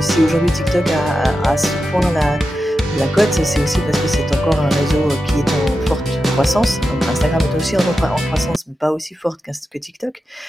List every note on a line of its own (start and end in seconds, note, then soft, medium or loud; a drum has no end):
0.00 1.69 D3 medium
0.00 1.25 G3 medium
0.00 0.48 D4 medium
0.00 0.29 G4 medium
0.00 0.44 B4 loud
0.09 0.26 G1 medium
0.09 0.29 G3 medium
0.09 0.29 A3 medium
0.09 0.28 D4 medium
0.09 0.27 G4 medium
0.09 0.66 A4 medium
0.09 snare loud
0.09 closed hi-hat medium
0.28 0.45 F#1 medium
0.28 0.47 A3 soft
0.28 0.47 D4 soft
0.28 0.48 G4 medium
0.28 closed hi-hat medium
0.47 0.64 G1 medium
0.47 0.67 G3 soft
0.47 0.67 A3 medium
0.47 0.67 D4 medium
0.47 0.65 G4 medium
0.47 0.88 C#5 loud
0.47 kick medium
0.47 closed hi-hat medium
0.66 0.87 A1 medium
0.66 0.86 A3 soft
0.66 0.87 D4 medium
0.66 0.86 G4 medium
0.66 1.63 A4 medium
0.66 kick medium
0.66 snare soft
0.66 closed hi-hat medium
0.86 1.03 G1 medium
0.86 1.06 G3 medium
0.86 1.06 A3 medium
0.86 1.06 D4 medium
0.86 1.04 G4 medium
0.86 1.25 B4 medium
0.86 snare loud
0.86 closed hi-hat medium
1.06 1.22 F#1 medium
1.06 1.24 A3 soft
1.06 1.26 D4 soft
1.06 1.25 G4 medium
1.06 closed hi-hat medium
1.23 1.41 G1 loud
1.23 1.44 G3 medium
1.23 1.45 A3 medium
1.23 1.44 D4 medium
1.23 1.43 G4 medium
1.23 1.43 A4 medium
1.23 kick loud
1.23 closed hi-hat medium
1.44 1.60 G1 medium
1.44 1.62 A3 soft
1.44 1.63 D4 soft
1.44 1.63 G4 medium
1.44 1.80 D5 medium
1.44 kick medium
1.44 closed hi-hat medium
1.62 1.79 G1 medium
1.62 1.82 G3 medium
1.62 1.83 A3 medium
1.62 1.83 D4 medium
1.62 1.81 G4 medium
1.62 2.20 A4 medium
1.62 snare loud
1.62 closed hi-hat medium
1.82 1.99 F#1 medium
1.82 2.01 A3 soft
1.82 2.02 D4 soft
1.82 2.02 G4 medium
1.82 closed hi-hat medium
2.01 2.18 G1 medium
2.01 2.21 G3 medium
2.01 2.21 A3 medium
2.01 2.22 D4 medium
2.01 2.20 G4 medium
2.01 kick medium
2.01 closed hi-hat medium
2.21 2.37 A1 medium
2.21 2.42 A3 soft
2.21 2.41 D4 medium
2.21 2.40 G4 medium
2.21 2.45 A4 medium
2.21 kick medium
2.21 closed hi-hat medium
2.40 2.80 A4 medium
2.40 kick medium
2.40 crash medium
2.78 2.95 G1 loud
2.78 2.98 G3 medium
2.78 2.99 B3 medium
2.78 2.98 D4 medium
2.78 2.97 F#4 medium
2.78 3.17 B4 loud
2.78 kick loud
2.78 crash medium
2.98 3.14 G1 medium
2.98 3.17 B3 soft
2.98 3.18 D4 soft
2.98 3.17 F#4 soft
2.98 closed hi-hat medium
3.17 3.33 G1 medium
3.17 3.37 G3 medium
3.17 3.37 B3 medium
3.17 3.37 D4 medium
3.17 3.35 F#4 medium
3.17 3.38 B4 medium
3.17 snare loud
3.17 closed hi-hat medium
3.36 3.53 F#1 medium
3.36 3.55 B3 soft
3.36 3.56 D4 medium
3.36 3.56 F#4 soft
3.36 3.58 C#5 medium
3.36 kick medium
3.36 closed hi-hat medium
3.55 3.72 G1 medium
3.55 3.75 G3 medium
3.55 3.76 B3 medium
3.55 3.75 D4 medium
3.55 3.73 F#4 medium
3.55 3.66 A4 medium
3.55 3.94 B4 loud
3.55 kick medium
3.55 closed hi-hat medium
3.66 4.12 B4 soft
3.74 3.91 A1 medium
3.74 3.94 B3 soft
3.74 3.95 D4 soft
3.74 3.94 F#4 medium
3.74 kick medium
3.74 closed hi-hat medium
3.94 4.10 G1 medium
3.94 4.14 G3 medium
3.94 4.14 B3 medium
3.94 4.13 D4 medium
3.94 4.11 F#4 medium
3.94 4.30 B4 medium
3.94 snare loud
3.94 closed hi-hat medium
4.13 4.30 F#1 medium
4.13 4.31 B3 soft
4.13 4.32 D4 soft
4.13 4.32 F#4 medium
4.13 5.10 B4 medium
4.13 kick medium
4.13 closed hi-hat medium
4.32 4.49 G1 loud
4.32 4.52 G3 medium
4.32 4.52 B3 medium
4.32 4.52 D4 medium
4.32 4.50 F#4 medium
4.32 4.68 D5 loud
4.32 kick loud
4.32 closed hi-hat medium
4.51 4.68 G1 medium
4.51 4.70 B3 soft
4.51 4.70 D4 medium
4.51 4.62 E4 medium
4.51 4.71 F#4 soft
4.51 kick medium
4.51 closed hi-hat medium
4.62 4.90 F#4 soft
4.70 4.87 G1 loud
4.70 4.90 G3 medium
4.70 4.90 B3 medium
4.70 4.90 D4 medium
4.70 4.88 F#4 medium
4.70 snare loud
4.70 closed hi-hat medium
4.89 5.06 F#1 medium
4.89 5.09 B3 soft
4.89 5.10 D4 medium
4.89 5.09 F#4 medium
4.89 kick medium
4.89 closed hi-hat medium
5.09 5.26 G1 medium
5.09 5.28 G3 medium
5.09 5.29 B3 medium
5.09 5.28 D4 medium
5.09 5.26 F#4 medium
5.09 5.90 B4 medium
5.09 closed hi-hat medium
5.27 5.44 A1 medium
5.27 5.46 B3 soft
5.27 5.47 D4 medium
5.27 5.47 F#4 medium
5.27 kick medium
5.27 closed hi-hat medium
5.46 5.64 G1 medium
5.46 5.66 G3 medium
5.46 5.66 B3 medium
5.46 5.67 D4 medium
5.46 5.66 F#4 medium
5.46 snare loud
5.46 closed hi-hat medium
5.52 5.90 A4 medium
5.66 5.99 C2 medium
5.66 5.86 C3 medium
5.66 5.86 G3 soft
5.66 5.86 B3 soft
5.66 5.86 E4 medium
5.66 kick medium
5.66 closed hi-hat medium
5.86 6.05 C3 medium
5.86 6.06 G3 medium
5.86 6.06 B3 medium
5.86 6.04 E4 medium
5.86 6.25 B4 loud
5.86 kick loud
5.86 closed hi-hat medium
6.05 6.22 C2 medium
6.05 6.25 G3 soft
6.05 6.26 B3 medium
6.05 6.25 E4 medium
6.05 closed hi-hat medium
6.24 6.41 C2 medium
6.24 6.44 C3 medium
6.24 6.45 G3 medium
6.24 6.45 B3 medium
6.24 6.82 C4 medium
6.24 6.44 E4 medium
6.24 6.47 B4 medium
6.24 snare loud
6.24 closed hi-hat loud
6.44 6.60 C2 medium
6.44 6.65 B3 medium
6.44 6.64 E4 medium
6.44 6.66 C5 medium
6.44 kick medium
6.44 closed hi-hat medium
6.48 6.64 G3 soft
6.63 6.79 C2 medium
6.63 6.83 C3 medium
6.63 6.83 G3 medium
6.63 6.84 B3 medium
6.63 6.83 E4 medium
6.63 7.02 B4 loud
6.63 7.21 B4 medium
6.63 kick loud
6.63 closed hi-hat medium
6.82 6.98 D2 medium
6.82 7.03 B3 soft
6.82 7.78 C4 medium
6.82 7.03 E4 medium
6.82 kick medium
6.82 snare soft
6.82 closed hi-hat medium
6.87 7.02 G3 soft
7.01 7.18 E2 medium
7.01 7.22 C3 medium
7.01 7.22 G3 medium
7.01 7.22 B3 medium
7.01 7.20 E4 medium
7.01 7.42 B4 medium
7.01 snare loud
7.01 closed hi-hat medium
7.21 7.37 B1 medium
7.21 7.41 G3 soft
7.21 7.41 B3 medium
7.21 7.40 E4 medium
7.21 8.16 B4 medium
7.21 kick medium
7.21 closed hi-hat medium
7.40 7.56 C2 loud
7.40 7.60 C3 medium
7.40 7.61 G3 medium
7.40 7.61 B3 medium
7.40 7.59 E4 medium
7.40 7.79 D5 loud
7.40 kick loud
7.40 closed hi-hat medium
7.59 7.75 C2 medium
7.59 7.80 B3 soft
7.59 7.79 E4 medium
7.59 closed hi-hat medium
7.64 7.80 G3 soft
7.78 7.94 C2 loud
7.78 7.99 C3 medium
7.78 7.99 G3 medium
7.78 7.99 B3 medium
7.78 8.35 C4 medium
7.78 snare loud
7.78 closed hi-hat medium
7.82 7.97 E4 medium
7.98 8.14 B1 medium
7.98 8.17 G3 medium
7.98 8.18 B3 medium
7.98 8.17 E4 medium
7.98 kick medium
7.98 closed hi-hat medium
8.17 8.33 C2 medium
8.17 8.37 C3 medium
8.17 8.37 G3 medium
8.17 8.37 B3 medium
8.17 8.35 E4 medium
8.17 8.27 A4 medium
8.17 closed hi-hat medium
8.27 8.56 B4 medium
8.36 8.52 D2 medium
8.36 8.55 G3 medium
8.36 8.56 B3 medium
8.36 8.56 C4 medium
8.36 8.55 E4 medium
8.36 kick medium
8.36 closed hi-hat medium